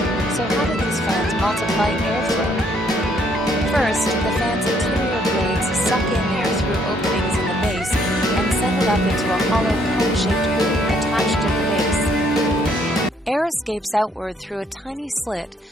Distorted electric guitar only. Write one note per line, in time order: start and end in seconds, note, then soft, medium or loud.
0.00 0.18 B2 medium
0.00 0.19 F#3 medium
0.00 0.19 B3 medium
0.19 0.48 B2 loud
0.19 0.48 F#3 loud
0.19 0.46 B3 loud
0.48 0.64 B2 medium
0.48 0.64 F#3 medium
0.48 0.63 B3 medium
0.78 1.07 A2 medium
0.78 1.07 E3 medium
0.78 1.07 A3 loud
1.07 1.38 A2 medium
1.07 1.37 E3 loud
1.07 1.39 A3 medium
1.39 1.68 A2 medium
1.39 1.68 E3 loud
1.39 1.68 A3 loud
1.68 1.98 A2 medium
1.68 2.00 E3 medium
1.68 2.00 A3 medium
1.99 2.29 A2 loud
1.99 2.28 E3 loud
1.99 2.27 A3 loud
2.28 2.58 A2 medium
2.28 2.59 E3 medium
2.28 2.60 A3 medium
2.59 2.87 A2 medium
2.59 2.87 E3 loud
2.59 2.86 A3 medium
2.87 3.17 A2 medium
2.87 3.17 E3 medium
2.87 3.16 A3 loud
3.17 3.47 D3 medium
3.17 3.47 A3 loud
3.17 3.46 D4 medium
3.47 3.76 D3 medium
3.47 3.77 A3 medium
3.47 3.77 D4 loud
3.77 4.06 D3 medium
3.77 4.06 A3 loud
3.77 4.05 D4 loud
4.06 4.36 D3 medium
4.06 4.36 A3 medium
4.06 4.35 D4 loud
4.37 4.66 B2 medium
4.37 4.65 F#3 loud
4.37 4.64 B3 loud
4.65 4.94 B2 medium
4.65 4.96 F#3 medium
4.65 4.96 B3 medium
4.95 5.25 B2 medium
4.95 5.26 F#3 loud
4.95 5.23 B3 loud
5.24 5.40 B2 medium
5.24 5.55 F#3 medium
5.24 5.39 B3 loud
5.53 5.85 F#2 loud
5.53 5.84 C#3 loud
5.53 5.84 F#3 loud
5.84 6.12 F#2 medium
5.84 6.13 C#3 medium
5.84 6.14 F#3 loud
6.14 6.43 F#2 loud
6.14 6.42 C#3 loud
6.14 6.42 F#3 loud
6.43 6.71 F#2 medium
6.43 6.72 C#3 medium
6.43 6.73 F#3 medium
6.72 7.04 F#2 medium
6.72 7.03 C#3 loud
6.72 7.02 F#3 loud
7.03 7.32 F#2 medium
7.03 7.33 C#3 medium
7.03 7.34 F#3 loud
7.33 7.62 F#2 medium
7.33 7.62 C#3 loud
7.33 7.63 F#3 loud
7.91 9.08 B2 loud
7.91 9.10 F#3 medium
7.95 9.11 B3 loud
9.09 10.27 B2 medium
9.09 10.30 F#3 loud
9.09 10.29 B3 loud
10.28 11.44 D3 loud
10.28 11.46 A3 loud
10.28 11.48 D4 loud
11.45 12.64 D3 medium
11.45 12.65 A3 loud
11.45 12.66 D4 loud
12.63 13.09 E2 medium
12.63 13.09 B2 medium
12.63 13.09 E3 loud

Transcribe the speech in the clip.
So, how do these fans multiply airflow? First, the fan's interior blades suck in air through openings in the base and send it up into a hollow cone shaped hoop attached to the base. Air escapes outward through a tiny slit